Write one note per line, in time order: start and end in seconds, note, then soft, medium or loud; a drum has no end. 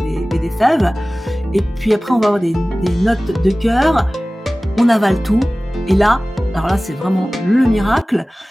0.00 0.26 G1 loud
0.00 0.31 F3 medium
0.00 0.95 C4 medium
0.00 0.38 D4 medium
0.00 0.32 A4 medium
0.16 0.28 F3 medium
0.16 0.28 A3 medium
0.16 0.28 C4 medium
0.16 0.28 F4 medium
0.16 0.26 A4 medium
0.31 0.58 A1 loud
0.31 1.65 A2 medium
0.31 0.96 A4 medium
0.31 0.42 B4 loud
0.31 kick loud
0.63 0.70 C4 medium
0.63 0.94 E4 medium
0.63 0.70 E4 medium
0.80 1.19 B1 medium
0.80 0.92 E3 medium
0.80 0.92 A3 medium
0.80 0.92 C4 medium
0.80 0.92 D4 medium
0.80 0.89 A4 medium
0.80 kick medium
0.95 4.45 C4 medium
0.95 1.66 E4 medium
0.95 2.54 A4 medium
1.27 1.53 C2 medium
1.27 1.33 C4 medium
1.27 1.34 E4 medium
1.27 1.38 B4 medium
1.43 1.56 E3 medium
1.43 1.56 A3 medium
1.43 1.56 C4 medium
1.43 1.56 E4 medium
1.59 1.85 F1 loud
1.59 2.93 F3 medium
1.59 kick medium
1.90 1.97 C4 medium
1.90 1.98 F4 medium
1.90 2.01 A4 medium
1.90 snare medium
2.07 2.19 G3 medium
2.07 2.19 A3 medium
2.07 2.20 C4 medium
2.07 2.20 F4 medium
2.07 cross-stick medium
2.23 snare loud
2.54 2.81 G1 loud
2.54 2.61 C4 medium
2.54 2.61 F4 loud
2.54 6.04 A4 medium
2.71 2.83 G3 medium
2.71 2.83 A3 medium
2.71 2.83 C4 medium
2.71 2.83 G4 medium
2.86 3.27 A1 loud
2.86 5.42 A2 medium
2.86 7.93 A4 medium
2.86 2.97 A4 loud
2.86 7.93 C5 medium
2.86 5.39 E5 medium
2.86 7.93 C6 medium
2.86 kick loud
2.86 closed hi-hat medium
2.86 crash loud
3.18 3.32 E3 medium
3.18 3.32 A3 medium
3.18 4.78 A3 medium
3.18 3.32 C4 medium
3.18 3.32 E4 medium
3.35 3.84 A1 medium
3.35 3.45 B4 medium
3.35 kick loud
3.50 closed hi-hat medium
3.82 4.09 C2 medium
3.82 3.96 E3 medium
3.82 3.96 A3 medium
3.82 3.96 C4 medium
3.82 3.96 E4 medium
3.82 3.93 C5 medium
3.82 snare medium
3.99 kick loud
4.14 5.41 E3 medium
4.14 4.25 C5 medium
4.14 closed hi-hat medium
4.46 4.53 C4 medium
4.46 4.78 C4 medium
4.46 4.53 E4 medium
4.46 4.57 D5 medium
4.46 kick medium
4.46 snare loud
4.63 4.75 E3 medium
4.63 4.75 A3 medium
4.63 4.75 C4 medium
4.63 4.75 G4 medium
4.63 kick medium
4.78 5.10 A3 medium
4.78 7.01 C4 medium
4.78 5.49 E4 medium
4.78 snare medium
4.78 closed hi-hat medium
5.10 5.37 A1 loud
5.10 5.23 E3 medium
5.10 5.23 A3 medium
5.10 5.73 A3 medium
5.10 5.23 C4 medium
5.10 5.24 E4 medium
5.10 5.20 C5 medium
5.42 5.83 F1 loud
5.42 7.96 F3 medium
5.42 5.52 B4 loud
5.42 7.94 F5 medium
5.42 kick loud
5.42 closed hi-hat medium
5.74 5.87 F3 medium
5.74 6.68 A3 medium
5.74 5.87 A3 medium
5.74 5.87 C4 medium
5.74 5.87 F4 medium
5.91 6.30 F1 loud
5.91 6.00 A4 medium
5.91 kick loud
6.06 closed hi-hat medium
6.37 6.64 A1 medium
6.37 6.51 F3 medium
6.37 6.51 A3 medium
6.37 6.51 C4 medium
6.37 6.51 G4 medium
6.37 6.48 B4 medium
6.37 kick medium
6.69 7.32 A3 medium
6.69 6.80 A4 medium
6.69 kick loud
6.69 closed hi-hat medium
7.01 7.08 C4 medium
7.01 7.33 C4 medium
7.01 7.08 F4 medium
7.01 7.12 B4 medium
7.18 7.30 F3 medium
7.18 7.30 A3 medium
7.18 7.30 C4 medium
7.18 7.30 D4 medium
7.33 7.64 A3 medium
7.33 8.02 C4 medium
7.33 8.02 F4 medium
7.33 snare loud
7.33 closed hi-hat medium
7.65 7.92 F1 medium
7.65 7.79 F3 medium
7.65 8.02 A3 medium
7.65 7.79 A3 medium
7.65 7.79 C4 medium
7.65 7.79 E4 medium
7.65 7.76 A4 medium
7.97 8.02 E1 loud
7.97 8.02 E3 medium
7.97 8.02 G4 loud
7.97 8.02 G4 medium
7.97 8.02 B4 medium
7.97 8.02 E5 medium
7.97 8.02 B5 medium
7.97 kick loud
7.97 closed hi-hat medium